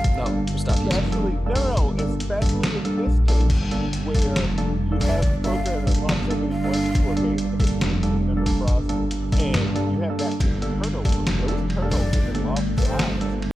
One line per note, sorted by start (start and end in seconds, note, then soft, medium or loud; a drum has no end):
0.00 3.49 G3 medium
0.00 3.53 A#3 medium
0.00 0.17 F5 medium
0.04 0.89 G1 loud
0.04 kick loud
0.04 closed hi-hat medium
0.26 0.40 G3 medium
0.26 0.40 A#3 medium
0.26 0.40 D4 medium
0.26 0.40 A4 loud
0.26 closed hi-hat medium
0.47 closed hi-hat medium
0.69 0.90 G3 medium
0.69 0.90 A#3 medium
0.69 0.90 D4 medium
0.69 0.90 A4 medium
0.69 kick loud
0.69 open hi-hat medium
0.73 closed hi-hat medium
0.76 closed hi-hat medium
0.91 1.76 F1 loud
0.91 snare loud
0.91 closed hi-hat medium
1.12 1.26 G3 medium
1.12 1.26 A#3 medium
1.12 1.26 D4 medium
1.12 1.26 A4 medium
1.12 closed hi-hat medium
1.46 1.54 G3 medium
1.46 1.54 A#3 medium
1.46 1.54 D4 medium
1.46 1.54 A4 medium
1.55 1.69 G3 medium
1.55 1.69 A#3 medium
1.55 1.69 D4 medium
1.55 1.69 A4 medium
1.55 kick medium
1.55 open hi-hat loud
1.77 2.62 G1 loud
1.77 kick loud
1.77 closed hi-hat medium
1.99 2.13 G3 medium
1.99 2.13 A#3 medium
1.99 2.13 D4 medium
1.99 2.13 A4 medium
1.99 closed hi-hat medium
2.20 closed hi-hat medium
2.42 2.62 G3 medium
2.42 2.62 A#3 medium
2.42 2.62 D4 medium
2.42 2.62 A4 medium
2.42 kick loud
2.42 open hi-hat medium
2.46 closed hi-hat medium
2.49 closed hi-hat medium
2.63 snare loud
2.63 closed hi-hat medium
2.85 2.96 G3 loud
2.85 2.96 A#3 medium
2.85 2.96 D4 medium
2.85 2.96 A4 loud
2.85 closed hi-hat medium
2.97 3.09 G3 medium
2.97 3.09 A#3 medium
2.97 3.09 D4 medium
2.97 3.09 A4 medium
3.07 3.48 A#1 loud
3.28 3.49 G3 loud
3.28 3.49 A#3 medium
3.28 3.49 D4 medium
3.28 3.49 A4 loud
3.28 open hi-hat medium
3.41 closed hi-hat soft
3.50 4.35 G1 loud
3.50 13.51 G3 medium
3.50 10.43 D4 medium
3.50 kick loud
3.50 closed hi-hat medium
3.50 crash medium
3.71 3.85 G3 medium
3.71 3.85 A#3 medium
3.71 3.85 D4 medium
3.71 3.85 A4 medium
3.71 closed hi-hat medium
3.93 closed hi-hat medium
4.14 4.35 G3 medium
4.14 4.35 A#3 medium
4.14 4.35 D4 medium
4.14 4.35 A4 medium
4.14 kick loud
4.14 open hi-hat medium
4.19 closed hi-hat medium
4.22 closed hi-hat medium
4.36 5.21 F1 loud
4.36 snare loud
4.36 closed hi-hat medium
4.58 4.72 G3 medium
4.58 4.72 A#3 medium
4.58 4.72 D4 medium
4.58 4.72 A4 medium
4.58 closed hi-hat medium
4.92 5.00 G3 medium
4.92 5.00 A#3 medium
4.92 5.00 D4 medium
4.92 5.00 A4 medium
5.01 5.15 G3 medium
5.01 5.15 A#3 medium
5.01 5.15 D4 medium
5.01 5.15 A4 medium
5.01 5.35 D5 loud
5.01 kick medium
5.01 open hi-hat medium
5.22 6.07 G1 loud
5.22 kick loud
5.22 closed hi-hat medium
5.44 5.58 G3 medium
5.44 5.58 A#3 medium
5.44 5.58 D4 medium
5.44 5.58 A4 medium
5.44 5.78 F5 loud
5.44 closed hi-hat medium
5.66 closed hi-hat medium
5.87 6.08 G3 medium
5.87 6.08 A#3 medium
5.87 6.08 D4 medium
5.87 6.08 A4 medium
5.87 kick loud
5.87 open hi-hat medium
5.91 closed hi-hat medium
5.95 closed hi-hat medium
6.09 6.94 G1 loud
6.09 snare loud
6.09 closed hi-hat medium
6.30 6.44 G3 medium
6.30 6.44 A#3 medium
6.30 6.44 D4 medium
6.30 6.44 A4 medium
6.30 closed hi-hat medium
6.52 7.13 F5 loud
6.64 6.72 G3 medium
6.64 6.72 A#3 medium
6.64 6.72 D4 medium
6.64 6.72 A4 medium
6.73 6.87 G3 medium
6.73 6.87 A#3 medium
6.73 6.87 D4 medium
6.73 6.87 A4 medium
6.73 open hi-hat loud
6.86 closed hi-hat soft
6.95 7.80 G1 loud
6.95 kick loud
6.95 closed hi-hat medium
7.17 7.31 G3 medium
7.17 7.31 A#3 medium
7.17 7.31 D4 medium
7.17 7.31 A4 medium
7.17 closed hi-hat medium
7.38 closed hi-hat medium
7.60 7.80 G3 medium
7.60 7.80 A#3 medium
7.60 7.80 D4 medium
7.60 7.80 A4 medium
7.60 kick loud
7.60 open hi-hat medium
7.64 closed hi-hat medium
7.67 closed hi-hat medium
7.81 8.66 F1 loud
7.81 snare loud
7.81 closed hi-hat medium
8.03 8.17 G3 medium
8.03 8.17 A#3 medium
8.03 8.17 D4 medium
8.03 8.17 A4 medium
8.03 closed hi-hat medium
8.37 8.45 G3 medium
8.37 8.45 A#3 medium
8.37 8.45 D4 medium
8.37 8.45 A4 medium
8.46 8.60 G3 medium
8.46 8.60 A#3 medium
8.46 8.60 D4 medium
8.46 8.60 A4 medium
8.46 kick medium
8.46 open hi-hat medium
8.68 9.53 G1 loud
8.68 kick loud
8.68 closed hi-hat medium
8.89 9.03 G3 medium
8.89 9.03 A#3 medium
8.89 9.03 D4 medium
8.89 9.03 A4 medium
8.89 closed hi-hat medium
9.11 closed hi-hat medium
9.32 9.53 G3 medium
9.32 9.53 A#3 medium
9.32 9.53 D4 medium
9.32 9.53 A4 medium
9.32 kick loud
9.32 open hi-hat medium
9.37 closed hi-hat medium
9.40 closed hi-hat medium
9.54 9.96 G2 loud
9.54 snare loud
9.54 closed hi-hat medium
9.75 9.90 G3 medium
9.75 9.90 A#3 medium
9.75 9.90 D4 medium
9.75 9.90 A4 medium
9.75 closed hi-hat medium
10.10 10.17 G3 medium
10.10 10.17 A#3 medium
10.10 10.17 D4 medium
10.10 10.17 A4 medium
10.19 10.33 G3 medium
10.19 10.33 A#3 medium
10.19 10.33 D4 medium
10.19 10.33 A4 medium
10.19 open hi-hat medium
10.31 closed hi-hat soft
10.40 11.25 G1 loud
10.40 13.51 A3 medium
10.40 kick loud
10.40 closed hi-hat medium
10.40 ride medium
10.62 10.76 G3 medium
10.62 10.76 A#3 medium
10.62 10.76 D4 medium
10.62 10.76 A4 medium
10.62 closed hi-hat medium
10.84 closed hi-hat medium
10.84 ride soft
11.05 11.26 G3 medium
11.05 11.26 A#3 medium
11.05 11.26 D4 medium
11.05 11.26 A4 medium
11.05 kick loud
11.05 open hi-hat medium
11.09 closed hi-hat medium
11.12 closed hi-hat medium
11.27 12.12 F1 loud
11.27 snare loud
11.27 closed hi-hat medium
11.27 ride medium
11.48 11.62 G3 medium
11.48 11.62 A#3 medium
11.48 11.62 D4 medium
11.48 11.62 A4 medium
11.48 closed hi-hat soft
11.70 ride soft
11.82 11.90 G3 medium
11.82 11.90 A#3 medium
11.82 11.90 D4 medium
11.82 11.90 A4 medium
11.91 12.06 G3 medium
11.91 12.06 A#3 medium
11.91 12.06 D4 medium
11.91 12.06 A4 medium
11.91 12.26 D5 loud
11.91 kick medium
11.91 open hi-hat medium
12.13 12.98 G1 medium
12.13 kick loud
12.13 closed hi-hat medium
12.13 ride medium
12.35 12.49 G3 medium
12.35 12.49 A#3 medium
12.35 12.49 D4 medium
12.35 12.49 A4 medium
12.35 closed hi-hat medium
12.56 closed hi-hat medium
12.56 ride soft
12.78 12.98 G3 medium
12.78 12.98 A#3 medium
12.78 12.98 D4 medium
12.78 12.98 A4 medium
12.78 13.12 C5 loud
12.78 kick loud
12.78 open hi-hat medium
12.82 closed hi-hat medium
12.85 closed hi-hat medium
12.99 13.51 G1 loud
12.99 snare loud
12.99 closed hi-hat medium
12.99 ride medium
13.21 13.35 G3 medium
13.21 13.35 A#3 medium
13.21 13.35 D4 medium
13.21 13.35 A4 medium
13.21 closed hi-hat medium
13.42 ride soft